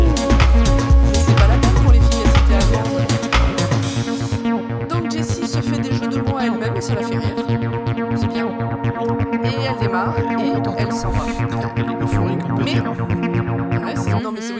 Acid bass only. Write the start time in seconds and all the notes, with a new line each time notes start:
0.06 A#2
0.17 A#3
0.30 A#2
0.41 G#2
0.54 A#3
0.65 F3
0.79 A#2
0.90 A#2
1.03 A#2
1.14 A#3
1.27 A#2
1.39 G#2
1.52 A#3
1.63 A#2
1.76 A#2
1.87 A#2
2.00 A#2
2.12 A#3
2.25 A#2
2.36 G#2
2.49 A#3
2.60 F3
2.74 A#2
2.85 A#2
2.98 A#2
3.09 A#2
3.22 A#3
3.34 A#1
3.47 A#3
3.58 F3
3.71 A#2
3.83 A#2
3.96 A#2
4.07 A#3
4.20 A#2
4.31 G#2
4.45 A#3
4.56 F3
4.69 A#2
4.80 A#2
4.93 A#2
5.05 A#3
5.18 A#2
5.29 G#2
5.42 A#3
5.53 A#2
5.66 A#2
5.78 A#2
5.91 A#2
6.02 A#3
6.15 A#2
6.26 G#2
6.40 A#3
6.51 F3
6.64 A#2
6.75 A#2
6.88 A#2
7.00 A#3
7.13 A#2
7.24 G#2
7.37 A#3
7.48 A#2
7.62 A#2
7.73 A#2
7.86 A#2
7.97 A#3
8.10 A#2
8.22 G#2
8.35 A#3
8.46 F3
8.59 A#2
8.70 A#2
8.84 A#2
8.95 A#3
9.08 A#2
9.19 G#2
9.32 A#3
9.44 A#2
9.57 A#2
9.68 A#2
9.81 A#2
9.92 A#3
10.06 A#2
10.17 G#2
10.30 A#3
10.41 F3
10.54 A#2
10.65 A#2
10.79 A#2
10.90 A#3
11.03 A#2
11.14 G#2
11.27 A#3
11.39 A#2
11.52 A#2
11.63 A#2
11.76 A#2
11.87 A#3
12.01 A#2
12.12 G#2
12.25 C3
12.36 F3
12.49 A#2
12.61 A#2
12.74 A#2
12.85 A#3
12.98 A#2
13.09 G#2
13.23 A#3
13.34 A#2
13.47 A#2
13.58 A#2
13.71 A#2
13.83 A#3
13.96 A#2
14.07 G#2